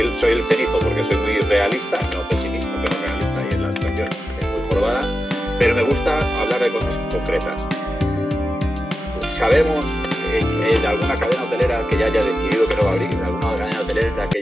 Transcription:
Already playing: A1 A3 C4 D4 F4 G4 C5 F5 A5 D6
0.06 closed hi-hat
0.22 A1 C4 A4, closed hi-hat
0.51 A4, snare, closed hi-hat
0.67 A1
0.81 A2 A3 D4 F4 G4 C5, kick, closed hi-hat
0.96 A3 D4 F4 C5
1.11 C2 C4 A4, kick, closed hi-hat
1.42 D2 G4 A4, kick, closed hi-hat
1.57 closed hi-hat
1.72 C4, snare, closed hi-hat
2.02 B1 D4 F4, kick, closed hi-hat
2.31 C2 G3 C4 E4 C5 E5 G5 E6, kick, closed hi-hat
2.46 closed hi-hat
2.61 C4 D4, closed hi-hat
2.77 C2
2.91 F4, snare, closed hi-hat
3.06 C2 G4
3.21 C3 G3 C4 E4 C5, kick, closed hi-hat
3.36 G3 C4 E4 C5
3.51 G2 C4, kick, closed hi-hat
3.81 E2 G4, kick, closed hi-hat
3.97 closed hi-hat
4.11 C4, snare, closed hi-hat
4.27 C2
4.41 F1 E4 A4, kick, closed hi-hat
4.57 F#1
4.71 G1 G3 B3 D4 A#4 B4 D5 D6, kick, closed hi-hat
4.79 B4
4.86 closed hi-hat
5.01 G1 G3 B4, closed hi-hat
5.31 D4, snare, closed hi-hat
5.47 G1
5.61 G2 G3 B3 D4 A4 B4, kick, closed hi-hat
5.75 G3 B3 D4 B4
5.91 G1 G3 G4, kick, closed hi-hat
6.21 A1 D4, kick, closed hi-hat
6.36 closed hi-hat
6.51 G3, snare, closed hi-hat
6.80 G1 D#3 G3 C4 D#4 G4 C5 D5, kick, closed hi-hat
7.11 G1 G3, closed hi-hat
7.26 closed hi-hat
7.41 G3, closed hi-hat
7.56 A1
7.71 D#4, snare, closed hi-hat
7.86 G1
8.00 G2 D#3 C4 D4 G4, kick, closed hi-hat
8.16 D#3 C4 G4 D5
8.31 D#2 G3, kick, closed hi-hat
8.61 C2 D#4, kick, closed hi-hat
8.76 closed hi-hat
8.91 G3, snare, closed hi-hat
9.06 B1
9.21 G1 D4 F4, closed hi-hat
9.37 G#1
9.51 A1 F3 C4 D4 A4 C5 F5 A5, kick, closed hi-hat
9.67 closed hi-hat
9.81 A1 C4 G4, closed hi-hat
10.11 A4, snare, closed hi-hat
10.26 A1
10.41 A2 F3 C4 D4 E4 A4, kick, closed hi-hat
10.56 F3 C4 D4 G4
10.71 C2 C4 G4, kick, closed hi-hat
11.02 D2 F4 A4, kick, closed hi-hat
11.17 closed hi-hat
11.32 C4 G4, snare, closed hi-hat
11.61 G#1 D4 A4, kick, closed hi-hat
11.91 A1 F3 C4 D4 A4, kick, closed hi-hat
12.07 closed hi-hat
12.22 C4, closed hi-hat
12.37 A1
12.52 A4, snare, closed hi-hat
12.66 A1
12.81 A2 F3 C4 D4 A4, kick, closed hi-hat
12.96 F3 C4 D4 A4
13.12 D2 C4, kick, closed hi-hat
13.42 C2 A4, kick, closed hi-hat
13.57 closed hi-hat
13.72 C4, snare, closed hi-hat
13.87 A1
14.01 D#1 D4, kick, closed hi-hat
14.17 E1

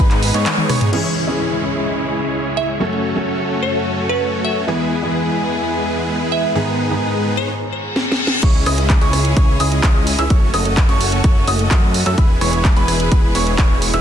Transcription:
Already playing: G#3 B3 D#4
0.00 G#1 G#3 B3 D#4 G#4 B4 B5
0.11 clap, closed hi-hat
0.23 open hi-hat
0.34 G#2 G#3 B3 D#4 G#4 C#5 C#6, closed hi-hat
0.46 clap, closed hi-hat, high tom
0.58 high tom
0.69 G#3 B3 D#4 G#4 C#5 C#6, cross-stick, open hi-hat, mid tom
0.81 closed hi-hat, mid tom
0.92 C#2 C#3 E3 G#3 C#4 E4 G#4 C#5, crash, downlifter
1.27 E3 G#3 C#4 G#4
2.57 E5
2.80 F#2 F#3 A3 C#4 F#4 A4 C#5
3.15 F#3 A3 C#4 A4
3.63 C#5
4.09 B4
4.45 E5
4.67 E2 E3 G#3 B3 E4 G#4 B4
5.02 E3 G#3 B3 G#4
6.32 E5
6.55 G#2 D#3 G#3 B3 D#4 G#4 B4
6.90 G#2 D#3 G#3 B3 G#4
7.37 C#5
7.49 reverse cymbal
7.96 snare
8.12 snare
8.27 snare
8.43 C#2 C#3 G#3 C#4 E4 G#4 C#5 C#6, kick, closed hi-hat, crash
8.66 C#2 G#3 C#4 E4 G#4 D#5 D#6, cross-stick, open hi-hat
8.78 closed hi-hat
8.90 kick, clap, closed hi-hat
9.01 C#2 G#3 C#4 E4 G#4 C#5 C#6, closed hi-hat
9.13 cross-stick, open hi-hat
9.25 closed hi-hat
9.37 C#2 G#3 C#4 E4 G#4 C#5 C#6, kick, closed hi-hat
9.60 C#2 G#3 C#4 E4 G#4 D#5 D#6, open hi-hat
9.72 closed hi-hat
9.83 C#2 G#3 C#4 G#4 D#6, kick, clap, closed hi-hat
10.07 open hi-hat
10.19 C#2 G#3 C#4 E4 G#4 E5 E6, closed hi-hat
10.30 F#1 A3 C#4 F#4 A4 C#5 C#6, kick, closed hi-hat
10.54 F#1 A3 C#4 F#4 A4 D#5 D#6, cross-stick, open hi-hat
10.65 closed hi-hat
10.77 kick, clap, closed hi-hat
10.89 F#1 A3 C#4 F#4 A4 C#5 C#6, closed hi-hat
11.01 open hi-hat
11.12 closed hi-hat
11.24 F#1 A3 C#4 F#4 A4 C#5 C#6, kick, closed hi-hat
11.47 F#1 A3 C#4 F#4 A4 D#5 D#6, open hi-hat
11.59 closed hi-hat
11.71 F#2 A3 C#4 F#4 A4 D#6, kick, clap, closed hi-hat
11.94 open hi-hat
12.06 F#2 A3 C#4 F#4 A4 E5 E6, closed hi-hat
12.18 E1 E3 G#3 B3 E4 G#4 B4 B5, kick, closed hi-hat
12.41 E1 G#3 B3 E4 G#4 C#5 C#6, cross-stick, open hi-hat
12.53 closed hi-hat
12.65 kick, clap, closed hi-hat
12.76 E1 G#3 B3 E4 G#4 B4 B5, closed hi-hat
12.88 cross-stick, open hi-hat
13.00 closed hi-hat
13.12 E1 B5, kick, closed hi-hat
13.35 E1 G#3 B3 E4 G#4 C#5 C#6, open hi-hat
13.47 closed hi-hat
13.58 E1 G#3 B3 E4 G#4 C#5 C#6, kick, clap, closed hi-hat
13.82 open hi-hat
13.94 E1 G#3 B3 E4 G#4 E5 E6, closed hi-hat

